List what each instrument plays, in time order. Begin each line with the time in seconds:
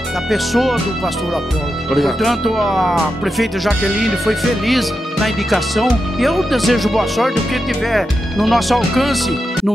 Already playing: picked electric bass E1, clean electric guitar E2 G#3 C#5, analog synth pad E3 B3 F#4 G#4
0.05 clean electric guitar B3, lead electric guitar F#5, closed hi-hat
0.41 clean electric guitar G#3 B4
0.78 clean electric guitar F#4, lead electric guitar E5, snare, closed hi-hat
1.15 clean electric guitar B3 B4, lead electric guitar D#5
1.51 picked electric bass E1, clean electric guitar E2, lead electric guitar E5, kick, closed hi-hat
1.88 clean electric guitar G#3 C#5
2.24 clean electric guitar B3, closed hi-hat
2.61 clean electric guitar G#3 B4
2.98 clean electric guitar F#4, snare, closed hi-hat
3.34 clean electric guitar B3 B4
3.70 picked electric bass F#1, clean electric guitar F#2, analog synth pad F#3 C#4 E4 A#4, lead electric guitar F#5, kick, crash
3.79 lead electric guitar F#5
3.87 lead electric guitar F#5
3.95 lead electric guitar F#5
4.01 lead electric guitar F#5
4.07 clean electric guitar E3 C#5, lead electric guitar F#5
4.16 lead electric guitar F#5
4.25 lead electric guitar F#5
4.32 lead electric guitar F#5
4.39 lead electric guitar F#5
4.44 clean electric guitar C#4, lead electric guitar D#5, snare, ride
4.52 lead electric guitar D#5
4.60 lead electric guitar D#5
4.68 lead electric guitar D#5
4.75 lead electric guitar D#5
4.81 clean electric guitar E3 A#4, lead electric guitar D#5
4.90 lead electric guitar D#5
4.97 lead electric guitar D#5
5.05 lead electric guitar D#5
5.12 lead electric guitar D#5
5.17 picked electric bass C#2, clean electric guitar A#3, lead electric guitar E5, snare, ride
5.26 lead electric guitar E5
5.34 lead electric guitar E5
5.40 lead electric guitar E5
5.48 lead electric guitar E5
5.54 clean electric guitar F#4 A#4, lead electric guitar E5, ride
5.63 lead electric guitar E5
5.71 lead electric guitar E5
5.78 lead electric guitar E5
5.87 picked electric bass F#1, lead electric guitar D#5 E5, kick, ride
5.91 clean electric guitar F#2
5.98 lead electric guitar D#5
6.05 lead electric guitar D#5
6.14 lead electric guitar D#5
6.21 lead electric guitar D#5
6.28 clean electric guitar E3 C#5, lead electric guitar D#5
6.35 lead electric guitar D#5
6.44 lead electric guitar D#5
6.51 lead electric guitar D#5
6.59 lead electric guitar D#5
6.63 clean electric guitar C#4, lead electric guitar C#5, snare, ride
6.72 lead electric guitar C#5
6.80 lead electric guitar C#5
6.88 lead electric guitar C#5
6.94 lead electric guitar C#5
7.01 clean electric guitar E3 A#4, lead electric guitar C#5
7.10 lead electric guitar C#5
7.17 lead electric guitar C#5
7.25 lead electric guitar C#5
7.33 lead electric guitar C#5
7.37 picked electric bass F#1, clean electric guitar A#3, lead electric guitar C#5, snare, ride
7.48 lead electric guitar C#5
7.56 lead electric guitar C#5
7.62 lead electric guitar C#5
7.74 clean electric guitar F#4 A#4, ride
8.09 picked electric bass E1, clean electric guitar E2, analog synth pad E3 B3 F#4 G#4, lead electric guitar G#5, kick, ride
8.17 lead electric guitar G#5
8.24 lead electric guitar G#5
8.32 lead electric guitar G#5
8.40 lead electric guitar G#5
8.47 clean electric guitar F#3 C#5, lead electric guitar G#5
8.54 lead electric guitar G#5
8.62 lead electric guitar G#5
8.70 lead electric guitar G#5
8.78 lead electric guitar E5 G#5
8.84 clean electric guitar B3, snare, ride
8.88 lead electric guitar E5
8.97 lead electric guitar E5
9.05 lead electric guitar E5
9.12 lead electric guitar E5
9.20 clean electric guitar F#3 B4, lead electric guitar E5
9.29 lead electric guitar E5
9.37 lead electric guitar E5
9.45 lead electric guitar E5
9.55 clean electric guitar G#3, lead electric guitar F#5, snare, ride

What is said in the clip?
da pessoa do pastor Apolo. Obrigado. Portanto, a prefeita Jaqueline foi feliz na indicação e eu desejo boa sorte, o que tiver no nosso alcance, no